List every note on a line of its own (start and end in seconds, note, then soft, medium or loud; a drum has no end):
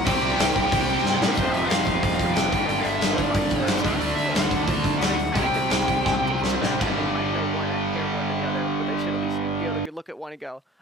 0.05 0.18 C2 loud
0.05 1.35 C3 medium
0.05 1.36 G3 loud
0.05 1.37 C4 loud
0.05 1.17 G5 medium
0.05 kick loud
0.05 open hi-hat medium
0.22 0.33 C2 medium
0.39 0.50 C2 medium
0.39 snare loud
0.39 open hi-hat medium
0.56 0.67 C2 medium
0.56 kick medium
0.72 0.95 C2 medium
0.72 kick loud
0.72 open hi-hat medium
1.04 1.15 G2 loud
1.04 snare medium
1.21 1.32 A2 loud
1.21 1.37 C3 medium
1.21 1.37 G3 medium
1.21 1.36 C4 loud
1.21 snare loud
1.36 1.51 F1 loud
1.36 2.50 F2 medium
1.36 2.51 C3 medium
1.36 2.52 F3 loud
1.36 1.54 C5 medium
1.36 kick loud
1.36 open hi-hat medium
1.52 1.67 F1 medium
1.52 1.67 E5 medium
1.52 open hi-hat medium
1.68 1.84 F1 medium
1.68 1.99 F5 medium
1.68 snare loud
1.68 open hi-hat medium
1.86 2.01 F1 medium
1.86 kick medium
1.86 open hi-hat medium
2.00 2.17 F1 medium
2.00 2.35 F5 medium
2.00 kick loud
2.00 open hi-hat medium
2.19 2.33 F2 medium
2.19 kick medium
2.19 open hi-hat medium
2.33 2.49 F1 medium
2.33 2.66 G5 medium
2.33 snare loud
2.33 open hi-hat medium
2.50 2.66 G1 medium
2.50 3.65 G2 medium
2.50 3.66 D3 loud
2.50 3.67 G3 loud
2.50 kick loud
2.50 open hi-hat medium
2.67 2.82 G1 medium
2.67 2.84 G5 medium
2.67 open hi-hat medium
2.81 2.98 G1 medium
2.81 3.13 E5 medium
2.81 open hi-hat medium
3.00 3.14 G1 medium
3.00 snare loud
3.00 open hi-hat medium
3.14 3.62 D5 medium
3.18 3.32 G1 medium
3.18 kick medium
3.18 open hi-hat medium
3.34 3.48 G1 medium
3.34 kick loud
3.34 open hi-hat medium
3.50 3.65 G1 medium
3.50 kick medium
3.50 open hi-hat medium
3.62 3.77 C5 medium
3.66 3.80 G1 medium
3.66 3.82 G2 medium
3.66 3.80 D3 medium
3.66 snare loud
3.66 open hi-hat medium
3.70 3.83 G3 medium
3.81 3.98 D2 medium
3.81 4.97 D3 medium
3.81 4.98 A3 medium
3.81 4.99 D4 medium
3.81 kick medium
3.81 open hi-hat medium
3.99 4.14 D2 medium
3.99 4.15 D5 medium
3.99 open hi-hat medium
4.15 4.30 D2 medium
4.15 4.32 E5 medium
4.15 open hi-hat medium
4.31 4.48 D2 medium
4.31 4.63 F#5 medium
4.31 open hi-hat medium
4.36 snare loud
4.51 4.65 D2 medium
4.51 kick medium
4.51 open hi-hat medium
4.63 4.98 A5 loud
4.68 4.81 D2 medium
4.68 kick loud
4.68 open hi-hat medium
4.84 4.98 D3 medium
4.84 kick medium
4.84 open hi-hat medium
4.98 5.29 D2 medium
4.98 5.15 D3 medium
4.98 5.16 A3 medium
4.98 5.34 F#5 medium
4.98 open hi-hat medium
5.03 5.17 D4 medium
5.03 snare loud
5.19 open hi-hat soft
5.34 5.50 C2 medium
5.34 6.59 C3 medium
5.34 6.60 G3 medium
5.34 6.60 C4 medium
5.34 6.38 G5 medium
5.34 kick loud
5.34 open hi-hat medium
5.52 5.67 C2 medium
5.52 open hi-hat soft
5.69 5.84 C2 medium
5.69 snare loud
5.69 open hi-hat medium
5.88 6.03 C2 medium
5.88 kick medium
5.88 open hi-hat medium
6.06 6.21 C2 medium
6.06 kick loud
6.06 snare medium
6.24 6.39 C2 medium
6.42 6.58 C2 medium
6.42 snare medium
6.61 6.77 A1 medium
6.61 6.80 C3 medium
6.61 6.80 G3 medium
6.61 6.79 C4 medium
6.61 snare medium
6.80 9.86 G1 medium
6.80 9.86 G2 medium
6.80 9.86 D3 medium
6.80 9.86 G3 medium
6.80 kick loud
6.80 crash medium